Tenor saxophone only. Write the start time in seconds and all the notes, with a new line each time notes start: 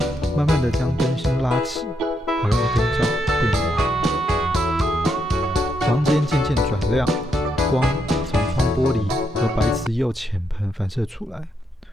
2.28 E4
2.45 G#4
2.52 F#4
2.78 A4
3.28 A4
3.54 G#4
3.78 F#4
4.56 E4
4.82 G#4
5.06 F#4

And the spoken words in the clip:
慢慢的将灯芯拉起，好让灯罩变暖。房间渐渐转亮，光从窗玻璃和白瓷釉浅盆反射出来。